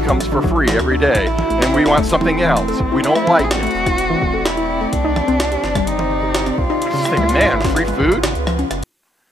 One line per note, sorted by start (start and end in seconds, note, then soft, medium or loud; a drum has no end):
0.00 0.38 A1 loud
0.00 1.11 D3 medium
0.00 1.11 D4 medium
0.00 3.00 E4 medium
0.00 1.11 F#4 medium
0.00 1.11 A4 medium
0.09 0.13 F#3 loud
0.09 kick loud
0.09 closed hi-hat medium
0.20 cross-stick medium
0.20 closed hi-hat medium
0.32 0.43 D3 loud
0.44 0.79 A1 medium
0.44 0.49 F#3 loud
0.44 kick loud
0.68 0.72 E3 medium
0.68 snare loud
0.68 closed hi-hat medium
0.79 1.08 D2 loud
0.79 cross-stick medium
0.79 closed hi-hat soft
0.91 1.02 D4 medium
1.15 1.44 A1 loud
1.15 4.89 A3 medium
1.15 4.89 C4 medium
1.15 6.83 C4 medium
1.15 2.05 E4 loud
1.15 6.83 D5 medium
1.15 kick medium
1.15 closed hi-hat medium
1.27 1.31 E4 medium
1.27 cross-stick soft
1.39 mid tom medium
1.50 1.79 A1 medium
1.50 1.58 A3 medium
1.50 closed hi-hat soft
1.62 snare loud
1.62 closed hi-hat medium
1.74 1.79 C4 loud
1.74 closed hi-hat soft
1.86 2.74 E1 medium
1.86 cross-stick medium
1.86 snare medium
1.97 2.09 A3 loud
1.97 kick loud
1.97 closed hi-hat soft
2.09 2.53 C4 loud
2.09 closed hi-hat medium
2.21 2.29 E4 medium
2.21 mid tom medium
2.45 2.53 E3 loud
2.56 3.05 C4 loud
2.56 cross-stick medium
2.56 closed hi-hat medium
2.68 2.76 A4 medium
2.68 closed hi-hat soft
2.80 2.88 A1 loud
2.80 kick loud
2.92 2.97 E4 medium
3.04 3.45 E4 loud
3.04 6.78 D5 medium
3.04 closed hi-hat medium
3.15 3.24 A3 medium
3.15 cross-stick medium
3.27 mid tom loud
3.39 3.68 A1 loud
3.39 3.44 C4 loud
3.39 closed hi-hat soft
3.44 3.52 G#4 medium
3.51 4.47 F#4 loud
3.51 snare loud
3.51 closed hi-hat medium
3.63 3.74 A3 loud
3.63 closed hi-hat soft
3.67 closed hi-hat soft
3.71 4.15 E1 medium
3.71 closed hi-hat soft
3.86 3.94 E4 medium
3.86 kick loud
3.86 cross-stick medium
3.86 closed hi-hat medium
3.98 closed hi-hat medium
4.10 4.18 E3 loud
4.22 4.86 E1 medium
4.22 kick loud
4.34 4.42 A4 medium
4.45 4.94 E4 loud
4.45 cross-stick medium
4.45 snare loud
4.45 closed hi-hat medium
4.57 4.62 E4 medium
4.57 closed hi-hat soft
4.81 4.89 A3 medium
4.93 5.22 C2 loud
4.93 6.80 C3 medium
4.93 6.80 D#3 medium
4.93 6.80 C4 medium
4.93 5.89 D4 loud
4.93 6.80 G4 medium
4.93 kick medium
4.93 closed hi-hat medium
5.04 5.09 D#4 loud
5.16 cross-stick medium
5.16 mid tom loud
5.28 5.57 C2 medium
5.28 5.39 C4 loud
5.28 closed hi-hat soft
5.40 snare loud
5.40 closed hi-hat medium
5.52 5.60 G4 medium
5.52 closed hi-hat medium
5.64 6.52 G1 medium
5.64 snare medium
5.75 5.83 G3 loud
5.75 kick loud
5.75 cross-stick medium
5.75 closed hi-hat medium
5.87 6.59 D#4 loud
5.87 closed hi-hat medium
5.99 6.07 C5 medium
5.99 mid tom medium
6.23 6.28 G4 medium
6.35 snare loud
6.35 closed hi-hat medium
6.46 6.54 C4 medium
6.46 cross-stick medium
6.46 closed hi-hat soft
6.58 6.66 C2 loud
6.58 8.23 F4 loud
6.58 kick loud
6.70 6.75 D#4 loud
6.82 8.69 C#3 medium
6.82 8.72 B3 medium
6.82 8.69 C#4 medium
6.82 8.69 F4 medium
6.82 8.69 G#4 medium
6.82 8.69 B4 medium
6.82 8.72 B4 medium
6.82 closed hi-hat medium
6.93 7.05 C#3 loud
7.05 cross-stick medium
7.17 7.46 C#2 medium
7.17 7.25 G#3 medium
7.17 closed hi-hat soft
7.17 mid tom loud
7.29 closed hi-hat medium
7.41 7.49 G#2 loud
7.41 closed hi-hat medium
7.53 7.93 G#1 loud
7.61 7.72 C#4 medium
7.61 kick loud
7.61 snare soft
7.65 snare medium
7.65 closed hi-hat medium
7.68 snare soft
7.76 cross-stick medium
7.76 closed hi-hat medium
7.88 7.93 G#3 medium
7.88 closed hi-hat soft
8.00 8.35 G#1 medium
8.00 8.08 B2 medium
8.00 kick loud
8.12 closed hi-hat soft
8.23 8.28 C#3 medium
8.23 snare loud
8.23 closed hi-hat medium
8.35 8.64 C#2 medium
8.35 closed hi-hat soft
8.47 8.55 F3 loud
8.47 cross-stick medium
8.59 8.67 C#4 loud
8.59 closed hi-hat soft
8.71 8.84 F#1 loud
8.71 8.84 A3 medium
8.71 8.84 A4 medium
8.71 cross-stick medium
8.71 closed hi-hat medium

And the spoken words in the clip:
comes for free every day. And we want something else. We don't like it. I was just thinking, man, free food?